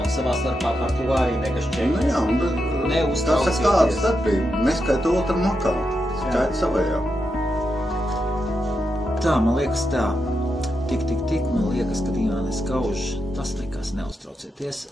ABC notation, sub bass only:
X:1
M:4/4
L:1/8
Q:1/4=107
K:F#dor
V:1 name="Sub bass" clef=bass
C,,2 C,, C,, C,, C,, C,, C,, | B,,,2 B,,, B,,, B,,, B,,, B,,, B,,, | F,,,2 F,,, F,,, F,,, F,,, F,,, F,,, | G,,,2 G,,, G,,, G,,, G,,, G,,, G,,, |
C,,2 C,, C,, C,, C,, C,, C,, | F,,,8 |]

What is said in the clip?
Un savā starpā par to arī nekas Nu, čekas. jā, bet tas ir Neuztraucieties. kāda starpība. Neskaita otru makā. Skaita savējā. Tā, man liekas tā. Tik, tik, tik, man liekas, ka Dīnānes kauž, tas nekas neuztraucieties.